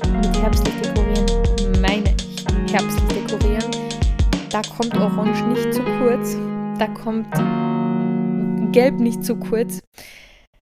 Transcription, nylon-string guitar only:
X:1
M:4/4
L:1/16
Q:"Swing 16ths" 1/4=98
K:Ebm
V:1 name="Nylon-string guitar"
[G,G]2 [A,A]2 [B,B] [Dd] [B,B]6- [B,B] z3 | [G,G]2 [A,A]2 [B,B] [Dd] [B,B]6- [B,B] z3 | [^F,^F]2 [^G,^G]2 [B,B] [=B,=B] [G,G]6- [G,G] z3 | G,12 z4 |]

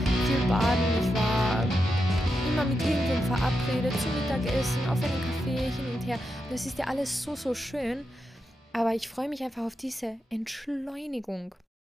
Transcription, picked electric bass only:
X:1
M:4/4
L:1/8
Q:"Swing" 1/4=108
K:Bm
V:1 name="Picked electric bass" clef=bass
B,,, B,,, E,, B,,, B,,, B,,, F,,2 | B,,, B,,, E,, B,,, B,,, B,,, D,, B,,, | B,,, B,,, E,, B,,, B,,, B,,, D,, B,,, | B,,, B,,, E,, B,,, B,,, B,,, D,, B,,, |
B,,, B,,, E,, B,,, B,,, B,,, F,,2 |]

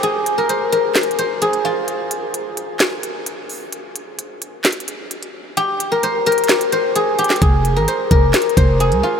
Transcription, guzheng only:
X:1
M:4/4
L:1/16
Q:1/4=130
K:Fm
V:1 name="Guzheng"
A3 B c2 B4 c2 A2 F2 | z16 | z16 | G3 B c2 B4 c2 A2 G2 |
A3 B c2 B4 c2 A2 F2 |]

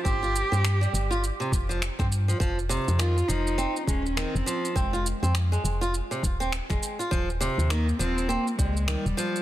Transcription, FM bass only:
X:1
M:4/4
L:1/16
Q:"Swing 16ths" 1/4=102
K:Fm
V:1 name="FM bass" clef=bass
G,,,2 z G,,2 z G,,,2 z2 F,,,2 z G,,2 z | F,,,2 z F,,2 z F,,,2 z2 E,,,2 z F,,, z2 | F,,,2 z F,,2 z F,,,2 z2 E,,,2 z F,,, z2 | E,,,2 z E,,2 z E,,,2 z2 D,,2 z E,,, z2 |]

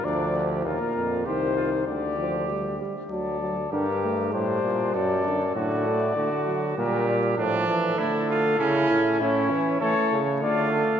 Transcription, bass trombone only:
X:1
M:3/4
L:1/8
Q:1/4=98
K:Dphr
V:1 name="Bass trombone" clef=bass
D,,2 E,, F,, C,,2 | D,,3 z D,,2 | G,,2 A,, B,, ^F,,2 | A,,2 D,2 B,,2 |
A,, =E, D,2 ^C, A,, | A,, =E, E, ^C, D, z |]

